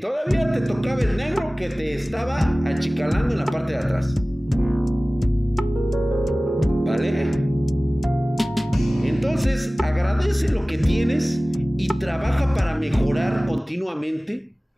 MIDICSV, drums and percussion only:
0, 0, Header, 1, 2, 480
1, 0, Start_track
1, 0, Tempo, 701754
1, 209, Time_signature, 6, 3, 24, 8
1, 9288, End_track
2, 0, Start_track
2, 0, Title_t, "Drums"
2, 210, Note_on_c, 9, 36, 83
2, 210, Note_on_c, 9, 42, 54
2, 279, Note_off_c, 9, 36, 0
2, 279, Note_off_c, 9, 42, 0
2, 451, Note_on_c, 9, 42, 39
2, 519, Note_off_c, 9, 42, 0
2, 691, Note_on_c, 9, 42, 41
2, 695, Note_on_c, 9, 36, 75
2, 760, Note_off_c, 9, 42, 0
2, 764, Note_off_c, 9, 36, 0
2, 930, Note_on_c, 9, 42, 59
2, 939, Note_on_c, 9, 37, 92
2, 998, Note_off_c, 9, 42, 0
2, 1008, Note_off_c, 9, 37, 0
2, 1168, Note_on_c, 9, 42, 44
2, 1237, Note_off_c, 9, 42, 0
2, 1407, Note_on_c, 9, 42, 42
2, 1475, Note_off_c, 9, 42, 0
2, 1649, Note_on_c, 9, 42, 53
2, 1650, Note_on_c, 9, 36, 77
2, 1718, Note_off_c, 9, 36, 0
2, 1718, Note_off_c, 9, 42, 0
2, 1892, Note_on_c, 9, 42, 42
2, 1960, Note_off_c, 9, 42, 0
2, 2129, Note_on_c, 9, 42, 48
2, 2135, Note_on_c, 9, 36, 74
2, 2197, Note_off_c, 9, 42, 0
2, 2203, Note_off_c, 9, 36, 0
2, 2369, Note_on_c, 9, 42, 63
2, 2379, Note_on_c, 9, 37, 97
2, 2438, Note_off_c, 9, 42, 0
2, 2447, Note_off_c, 9, 37, 0
2, 2609, Note_on_c, 9, 42, 43
2, 2677, Note_off_c, 9, 42, 0
2, 2846, Note_on_c, 9, 42, 44
2, 2850, Note_on_c, 9, 36, 67
2, 2914, Note_off_c, 9, 42, 0
2, 2918, Note_off_c, 9, 36, 0
2, 3089, Note_on_c, 9, 36, 88
2, 3089, Note_on_c, 9, 42, 50
2, 3157, Note_off_c, 9, 42, 0
2, 3158, Note_off_c, 9, 36, 0
2, 3333, Note_on_c, 9, 42, 37
2, 3401, Note_off_c, 9, 42, 0
2, 3568, Note_on_c, 9, 42, 44
2, 3574, Note_on_c, 9, 36, 81
2, 3637, Note_off_c, 9, 42, 0
2, 3642, Note_off_c, 9, 36, 0
2, 3810, Note_on_c, 9, 42, 62
2, 3820, Note_on_c, 9, 37, 89
2, 3879, Note_off_c, 9, 42, 0
2, 3888, Note_off_c, 9, 37, 0
2, 4051, Note_on_c, 9, 42, 48
2, 4120, Note_off_c, 9, 42, 0
2, 4287, Note_on_c, 9, 42, 43
2, 4356, Note_off_c, 9, 42, 0
2, 4531, Note_on_c, 9, 36, 87
2, 4533, Note_on_c, 9, 42, 51
2, 4599, Note_off_c, 9, 36, 0
2, 4601, Note_off_c, 9, 42, 0
2, 4772, Note_on_c, 9, 42, 42
2, 4841, Note_off_c, 9, 42, 0
2, 5013, Note_on_c, 9, 42, 47
2, 5081, Note_off_c, 9, 42, 0
2, 5255, Note_on_c, 9, 42, 52
2, 5324, Note_off_c, 9, 42, 0
2, 5491, Note_on_c, 9, 42, 45
2, 5559, Note_off_c, 9, 42, 0
2, 5730, Note_on_c, 9, 42, 42
2, 5743, Note_on_c, 9, 38, 79
2, 5798, Note_off_c, 9, 42, 0
2, 5811, Note_off_c, 9, 38, 0
2, 5860, Note_on_c, 9, 38, 62
2, 5929, Note_off_c, 9, 38, 0
2, 5971, Note_on_c, 9, 36, 92
2, 5972, Note_on_c, 9, 42, 48
2, 5972, Note_on_c, 9, 49, 67
2, 6039, Note_off_c, 9, 36, 0
2, 6040, Note_off_c, 9, 49, 0
2, 6041, Note_off_c, 9, 42, 0
2, 6452, Note_on_c, 9, 42, 70
2, 6455, Note_on_c, 9, 36, 85
2, 6520, Note_off_c, 9, 42, 0
2, 6524, Note_off_c, 9, 36, 0
2, 6690, Note_on_c, 9, 42, 60
2, 6700, Note_on_c, 9, 37, 102
2, 6758, Note_off_c, 9, 42, 0
2, 6768, Note_off_c, 9, 37, 0
2, 7167, Note_on_c, 9, 42, 57
2, 7171, Note_on_c, 9, 36, 74
2, 7235, Note_off_c, 9, 42, 0
2, 7239, Note_off_c, 9, 36, 0
2, 7410, Note_on_c, 9, 36, 86
2, 7411, Note_on_c, 9, 42, 53
2, 7479, Note_off_c, 9, 36, 0
2, 7480, Note_off_c, 9, 42, 0
2, 7891, Note_on_c, 9, 42, 65
2, 7959, Note_off_c, 9, 42, 0
2, 8131, Note_on_c, 9, 42, 55
2, 8141, Note_on_c, 9, 37, 97
2, 8200, Note_off_c, 9, 42, 0
2, 8209, Note_off_c, 9, 37, 0
2, 8608, Note_on_c, 9, 42, 62
2, 8611, Note_on_c, 9, 36, 68
2, 8677, Note_off_c, 9, 42, 0
2, 8679, Note_off_c, 9, 36, 0
2, 8848, Note_on_c, 9, 42, 50
2, 8849, Note_on_c, 9, 36, 93
2, 8917, Note_off_c, 9, 42, 0
2, 8918, Note_off_c, 9, 36, 0
2, 9288, End_track
0, 0, End_of_file